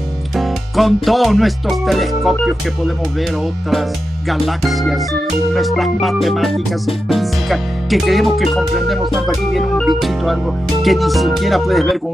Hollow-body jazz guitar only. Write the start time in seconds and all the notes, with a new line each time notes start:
Already playing: D#3 A#3 C#4 F#4
0.34 F#3 A#3 C4
1.92 A#3 D4 A4 C5
3.72 A#3 D4 A4 C5
4.63 D3 C4 F4 G#4
7.09 F3 A#3 D#4
10.02 F3 C4 D#4 A4
11.15 F3 C4 D#4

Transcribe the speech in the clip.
Con todos nuestros telescopios que podemos ver otras galaxias y nuestras matemáticas y físicas que creemos que comprendemos tanto, aquí viene un bichito, algo que ni siquiera puedes ver con